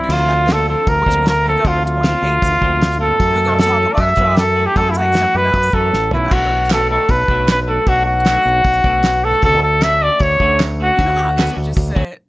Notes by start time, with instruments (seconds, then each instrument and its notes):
Already playing: trumpet E4
0.09 fingered electric bass D2, clean electric guitar F3 C4 D4, trumpet F4, open hi-hat, crash
0.29 muted clean electric guitar stroke
0.48 clean electric guitar D3 F3 A#3 C4 F4, snare, open hi-hat
0.52 trumpet A4
0.68 clean electric guitar F3 C4 D4, trumpet A4, muted clean electric guitar stroke
0.87 fingered electric bass D2, clean electric guitar F3, trumpet A#4, muted clean electric guitar stroke, kick, open hi-hat
1.06 fingered electric bass D2, clean electric guitar D3 F3 A#3 C4 D4 F4, kick
1.25 clean electric guitar C4, trumpet A#4, muted clean electric guitar stroke, snare, open hi-hat
1.45 clean electric guitar D3 F3 A#3 C4 F4, trumpet A4
1.65 fingered electric bass D2, clean electric guitar F3 C4 D4, trumpet F4, muted clean electric guitar stroke, kick, open hi-hat
1.85 clean electric guitar F3 C4, trumpet F4, muted clean electric guitar stroke
2.03 clean electric guitar D3 F3 A#3 C4 D4 F4, snare, open hi-hat
2.22 fingered electric bass D2, muted clean electric guitar stroke
2.42 fingered electric bass D2, clean electric guitar F3 C4, kick, open hi-hat
2.61 fingered electric bass D2, clean electric guitar D3 F3 A#3 C4 D4 F4, kick
2.82 clean electric guitar F3, snare, open hi-hat
3.01 clean electric guitar D3 F3 A#3 C4 F4, trumpet A4
3.20 fingered electric bass F#2, clean electric guitar E3 A3 C#4, muted clean electric guitar stroke, kick, open hi-hat
3.39 clean electric guitar E3 A3
3.58 clean electric guitar E3 A3 C#4 F#4, trumpet A4, snare, open hi-hat
3.78 clean electric guitar E3 A3 C#4, muted clean electric guitar stroke
3.93 trumpet D5
3.97 fingered electric bass F#2, clean electric guitar E3 A3, trumpet E5, muted clean electric guitar stroke, kick, open hi-hat
4.16 fingered electric bass F#2, clean electric guitar E3 A3 C#4 F#4, kick
4.20 clean electric guitar C#4
4.36 trumpet A4, muted clean electric guitar stroke, snare, open hi-hat
4.56 clean electric guitar E3 A3 C#4 F#4
4.66 trumpet G4
4.76 fingered electric bass F#2, clean electric guitar E3 A3 C#4, trumpet A4, muted clean electric guitar stroke, kick, open hi-hat
4.90 trumpet E4
4.96 clean electric guitar E3 A3, trumpet F#4, muted clean electric guitar stroke
5.14 clean electric guitar E3 A3 C#4 F#4, snare, open hi-hat
5.35 fingered electric bass F#2, clean electric guitar E3 A3, trumpet B4, muted clean electric guitar stroke
5.54 fingered electric bass F#2, clean electric guitar E3 A3, muted clean electric guitar stroke, kick, open hi-hat
5.73 fingered electric bass F#2, clean electric guitar E3 A3 C#4 F#4, trumpet A4, kick
5.93 fingered electric bass A1, clean electric guitar E3 A3, muted clean electric guitar stroke, snare
6.11 fingered electric bass B1, clean electric guitar E3 A3 C#4 F#4, trumpet E4, floor tom
6.31 fingered electric bass B1, clean electric guitar A3 D4 F#4, trumpet F#4, muted clean electric guitar stroke, kick, crash
6.51 clean electric guitar A3 D4, muted clean electric guitar stroke
6.70 clean electric guitar F#3 A3 D4 F#4, trumpet A4, snare, clap, open hi-hat
6.90 clean electric guitar A3 D4 F#4, trumpet A4, muted clean electric guitar stroke
7.09 fingered electric bass B1, clean electric guitar A3 D4, trumpet B4, muted clean electric guitar stroke, kick, open hi-hat
7.28 fingered electric bass B1, clean electric guitar F#3 A3 D4 F#4, kick
7.47 clean electric guitar D4, snare, clap, open hi-hat
7.51 trumpet B4
7.68 clean electric guitar F#3 A3 D4 F#4, trumpet A4
7.87 fingered electric bass B1, clean electric guitar A3 D4 F#4, trumpet F#4, kick, open hi-hat
8.06 clean electric guitar A3 D4, trumpet F#4, muted clean electric guitar stroke
8.25 clean electric guitar F#3 A3 D4 F#4, snare, clap, open hi-hat
8.45 fingered electric bass B1, clean electric guitar D4, muted clean electric guitar stroke
8.64 fingered electric bass B1, clean electric guitar A3 D4, kick, open hi-hat
8.84 fingered electric bass B1, clean electric guitar F#3 A3 D4 F#4, kick
9.03 clean electric guitar A3 D4, muted clean electric guitar stroke, snare, clap, open hi-hat
9.24 clean electric guitar F#3 A3 D4 F#4, trumpet A4
9.42 fingered electric bass D2, clean electric guitar A3 C#4 F#4, trumpet A4, muted clean electric guitar stroke, kick, open hi-hat
9.63 clean electric guitar C#4, trumpet A4
9.81 clean electric guitar D3 A3 C#4 F#4, trumpet E5, snare, clap, open hi-hat
10.02 clean electric guitar A3 C#4 F#4, trumpet D5, muted clean electric guitar stroke
10.20 fingered electric bass D2, trumpet C#5, kick, open hi-hat
10.40 fingered electric bass D2, clean electric guitar D3 A3 C#4 F#4, kick
10.59 snare, clap, open hi-hat
10.80 clean electric guitar D3 A3 C#4 F#4, trumpet F#4
10.99 fingered electric bass D2, clean electric guitar A3 C#4 F#4, kick, open hi-hat
11.17 clean electric guitar A3 C#4, muted clean electric guitar stroke
11.37 clean electric guitar D3 A3 C#4 F#4, snare, clap, open hi-hat
11.57 fingered electric bass D2, clean electric guitar A3 C#4, muted clean electric guitar stroke
11.76 fingered electric bass D2, clean electric guitar A3 C#4, muted clean electric guitar stroke, kick, open hi-hat
11.95 fingered electric bass D2, clean electric guitar D3 A3 C#4 F#4, kick